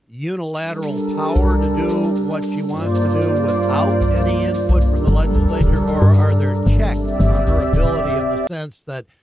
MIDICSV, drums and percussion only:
0, 0, Header, 1, 3, 480
1, 0, Start_track
1, 0, Tempo, 530973
1, 509, Time_signature, 4, 2, 24, 8
1, 7659, End_track
2, 0, Start_track
2, 0, Title_t, "Udu"
2, 1226, Note_on_c, 9, 64, 77
2, 1316, Note_off_c, 9, 64, 0
2, 3622, Note_on_c, 9, 64, 79
2, 3713, Note_off_c, 9, 64, 0
2, 4241, Note_on_c, 9, 64, 86
2, 4331, Note_off_c, 9, 64, 0
2, 5070, Note_on_c, 9, 64, 81
2, 5161, Note_off_c, 9, 64, 0
2, 7659, End_track
3, 0, Start_track
3, 0, Title_t, "Drums"
3, 508, Note_on_c, 9, 82, 39
3, 598, Note_off_c, 9, 82, 0
3, 638, Note_on_c, 9, 82, 19
3, 728, Note_off_c, 9, 82, 0
3, 746, Note_on_c, 9, 82, 70
3, 836, Note_off_c, 9, 82, 0
3, 877, Note_on_c, 9, 82, 29
3, 967, Note_off_c, 9, 82, 0
3, 986, Note_on_c, 9, 82, 37
3, 1077, Note_off_c, 9, 82, 0
3, 1119, Note_on_c, 9, 82, 20
3, 1210, Note_off_c, 9, 82, 0
3, 1226, Note_on_c, 9, 82, 67
3, 1317, Note_off_c, 9, 82, 0
3, 1358, Note_on_c, 9, 82, 28
3, 1448, Note_off_c, 9, 82, 0
3, 1468, Note_on_c, 9, 82, 37
3, 1558, Note_off_c, 9, 82, 0
3, 1599, Note_on_c, 9, 82, 20
3, 1690, Note_off_c, 9, 82, 0
3, 1709, Note_on_c, 9, 82, 65
3, 1800, Note_off_c, 9, 82, 0
3, 1840, Note_on_c, 9, 82, 30
3, 1931, Note_off_c, 9, 82, 0
3, 1950, Note_on_c, 9, 82, 40
3, 2040, Note_off_c, 9, 82, 0
3, 2081, Note_on_c, 9, 82, 20
3, 2172, Note_off_c, 9, 82, 0
3, 2190, Note_on_c, 9, 82, 67
3, 2280, Note_off_c, 9, 82, 0
3, 2320, Note_on_c, 9, 82, 29
3, 2411, Note_off_c, 9, 82, 0
3, 2429, Note_on_c, 9, 82, 41
3, 2520, Note_off_c, 9, 82, 0
3, 2560, Note_on_c, 9, 82, 20
3, 2651, Note_off_c, 9, 82, 0
3, 2667, Note_on_c, 9, 82, 66
3, 2758, Note_off_c, 9, 82, 0
3, 2800, Note_on_c, 9, 82, 31
3, 2891, Note_off_c, 9, 82, 0
3, 2908, Note_on_c, 9, 82, 38
3, 2998, Note_off_c, 9, 82, 0
3, 3039, Note_on_c, 9, 82, 22
3, 3130, Note_off_c, 9, 82, 0
3, 3148, Note_on_c, 9, 82, 69
3, 3238, Note_off_c, 9, 82, 0
3, 3279, Note_on_c, 9, 82, 30
3, 3370, Note_off_c, 9, 82, 0
3, 3390, Note_on_c, 9, 82, 38
3, 3481, Note_off_c, 9, 82, 0
3, 3522, Note_on_c, 9, 82, 22
3, 3612, Note_off_c, 9, 82, 0
3, 3631, Note_on_c, 9, 82, 68
3, 3721, Note_off_c, 9, 82, 0
3, 3763, Note_on_c, 9, 82, 30
3, 3853, Note_off_c, 9, 82, 0
3, 3871, Note_on_c, 9, 82, 41
3, 3961, Note_off_c, 9, 82, 0
3, 4001, Note_on_c, 9, 82, 20
3, 4091, Note_off_c, 9, 82, 0
3, 4107, Note_on_c, 9, 82, 73
3, 4198, Note_off_c, 9, 82, 0
3, 4241, Note_on_c, 9, 82, 33
3, 4332, Note_off_c, 9, 82, 0
3, 4351, Note_on_c, 9, 82, 42
3, 4441, Note_off_c, 9, 82, 0
3, 4481, Note_on_c, 9, 82, 21
3, 4571, Note_off_c, 9, 82, 0
3, 4589, Note_on_c, 9, 82, 67
3, 4679, Note_off_c, 9, 82, 0
3, 4720, Note_on_c, 9, 82, 32
3, 4810, Note_off_c, 9, 82, 0
3, 4828, Note_on_c, 9, 82, 41
3, 4919, Note_off_c, 9, 82, 0
3, 4960, Note_on_c, 9, 82, 21
3, 5050, Note_off_c, 9, 82, 0
3, 5068, Note_on_c, 9, 82, 74
3, 5159, Note_off_c, 9, 82, 0
3, 5201, Note_on_c, 9, 82, 32
3, 5291, Note_off_c, 9, 82, 0
3, 5310, Note_on_c, 9, 82, 41
3, 5401, Note_off_c, 9, 82, 0
3, 5440, Note_on_c, 9, 82, 21
3, 5530, Note_off_c, 9, 82, 0
3, 5550, Note_on_c, 9, 82, 72
3, 5640, Note_off_c, 9, 82, 0
3, 5680, Note_on_c, 9, 82, 30
3, 5771, Note_off_c, 9, 82, 0
3, 5791, Note_on_c, 9, 82, 42
3, 5881, Note_off_c, 9, 82, 0
3, 5921, Note_on_c, 9, 82, 22
3, 6011, Note_off_c, 9, 82, 0
3, 6028, Note_on_c, 9, 82, 73
3, 6118, Note_off_c, 9, 82, 0
3, 6159, Note_on_c, 9, 82, 33
3, 6250, Note_off_c, 9, 82, 0
3, 6271, Note_on_c, 9, 82, 40
3, 6361, Note_off_c, 9, 82, 0
3, 6400, Note_on_c, 9, 82, 22
3, 6490, Note_off_c, 9, 82, 0
3, 6509, Note_on_c, 9, 82, 72
3, 6600, Note_off_c, 9, 82, 0
3, 6642, Note_on_c, 9, 82, 32
3, 6732, Note_off_c, 9, 82, 0
3, 6752, Note_on_c, 9, 82, 41
3, 6842, Note_off_c, 9, 82, 0
3, 6881, Note_on_c, 9, 82, 22
3, 6971, Note_off_c, 9, 82, 0
3, 6991, Note_on_c, 9, 82, 73
3, 7081, Note_off_c, 9, 82, 0
3, 7123, Note_on_c, 9, 82, 30
3, 7213, Note_off_c, 9, 82, 0
3, 7659, End_track
0, 0, End_of_file